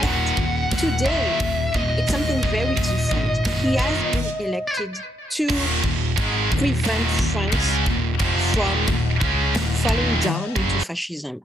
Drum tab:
CC |--------|----x---|x-x-x-x-|x-x-x-x-|
HH |o-o-o-o-|o-o-----|--------|--------|
SD |--o---o-|--o-----|----o---|----o---|
BD |oooooooo|ooooo---|oooo-ooo|oooo-o-o|